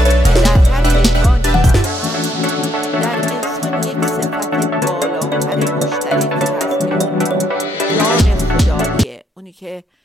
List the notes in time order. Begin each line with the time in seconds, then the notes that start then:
Already playing: B1
0.05 D4 A4 B4 C#5 A5 A6, closed hi-hat
0.10 closed hi-hat
0.25 E1 D4 G4 B4 E5 F#5 F#6, closed hi-hat, ride
0.35 C#5, snare
0.45 snare, closed hi-hat
0.55 D4 G4 B4 E5 F#5 F#6, kick
0.65 D5, closed hi-hat
0.84 D4 G4 B4 E5 F#5 F#6, closed hi-hat
0.90 closed hi-hat
0.95 D5
1.05 snare, closed hi-hat
1.15 D4 G4 B4 E5 F#5 F#6
1.24 kick, closed hi-hat
1.44 D4 G4 B4 E5 A5 A6, closed hi-hat
1.54 F#5, high tom
1.64 D4 G4 B4 E5 G5 G6, kick, open hi-hat, mid tom
1.69 closed hi-hat
1.74 D4 G4 B4 E5 A5 A6, snare, mid tom
1.84 D4 A4 C#5 E5 F#5, closed hi-hat, downlifter
2.03 E3 A3 C#4 D4 F#4, closed hi-hat
2.14 D4 A4 C#5 E5 F#5
2.24 closed hi-hat
2.33 E3 A3 C#4 D4 F#4
2.43 D4 A4 C#5 E5 F#5, closed hi-hat
2.49 closed hi-hat
2.62 E3 A3 C#4 D4 F#4, closed hi-hat
2.74 D4 A4 C#5 E5 F#5
2.83 closed hi-hat
2.93 E3 A3 C#4 D4 F#4 A4 C#5 E5 F#5
3.03 closed hi-hat
3.13 D4 A4 C#5 E5 A5
3.22 E3 A3 C#4 D4 F#4 A4 C#5 E5 A5, closed hi-hat
3.28 closed hi-hat
3.43 D4 A4 C#5 E5 F#5, closed hi-hat
3.62 E3 A3 C#4 D4 F#4, closed hi-hat
3.73 D4 A4 C#5 E5 F#5
3.83 closed hi-hat
3.92 E3 A3 C#4 D4 F#4
4.02 D4 A4 C#5 E5 F#5, closed hi-hat
4.08 closed hi-hat
4.21 E3 A3 C#4 D4 F#4, closed hi-hat
4.33 D4 A4 C#5 E5 F#5
4.42 closed hi-hat
4.52 E3 A3 C#4 D4 F#4 A4 C#5 E5 F#5
4.62 closed hi-hat
4.72 D4 A4 C#5 E5 A5
4.81 D3 A3 B3 C#4 D4 F#4 A4 B4 C#5 A5, closed hi-hat
4.87 closed hi-hat
5.02 D4 A4 B4 C#5 D5 F#5, closed hi-hat
5.21 D3 A3 B3 C#4 F#4, closed hi-hat
5.32 D4 A4 B4 C#5 D5 F#5
5.42 closed hi-hat
5.51 D3 A3 B3 C#4 F#4 D5
5.61 D4 A4 B4 C#5 E5, closed hi-hat
5.67 closed hi-hat
5.81 D3 A3 B3 C#4 F#4 D5, closed hi-hat
5.92 D4 A4 B4 C#5 F#5
6.01 closed hi-hat
6.11 D3 A3 B3 C#4 D4 F#4 A4 B4 C#5 E5 F#5
6.21 closed hi-hat
6.31 D4 A4 B4 C#5 A5
6.40 D3 A3 B3 C#4 D4 F#4 A4 B4 C#5 A5, closed hi-hat
6.46 closed hi-hat
6.61 D4 G4 B4 E5 F#5, closed hi-hat
6.71 C#5
6.80 E3 G3 B3 D4 F#4, closed hi-hat
6.91 D4 G4 B4 E5 F#5
7.00 D5, closed hi-hat
7.10 E3 G3 B3 D4 F#4
7.20 D4 G4 B4 E5 F#5, closed hi-hat
7.25 closed hi-hat
7.31 C#5
7.39 E3 G3 B3 D4 F#4, closed hi-hat, reverse cymbal
7.50 D4 G4 B4 E5 F#5
7.60 closed hi-hat
7.80 D4 G4 B4 E5 A5, closed hi-hat
7.89 E3 G3 B3 D4 F#4 G4
7.99 E3 A3 C#4 D4 F#4 G4 B4 E5 G5, closed hi-hat
8.05 closed hi-hat
8.10 D4 G4 B4 E5 A5
8.20 D1 D4 A4 C#5 E5, kick, snare, closed hi-hat, riser
8.38 E3 A3 C#4 D4 F#4, closed hi-hat
8.50 D4 A4 C#5 E5 F#5
8.59 kick, snare, closed hi-hat
8.69 E3 A3 C#4 D4 F#4
8.79 D4 A4 C#5 E5 F#5, closed hi-hat
8.84 closed hi-hat
8.98 E3 A3 C#4 D4 F#4, kick, snare, closed hi-hat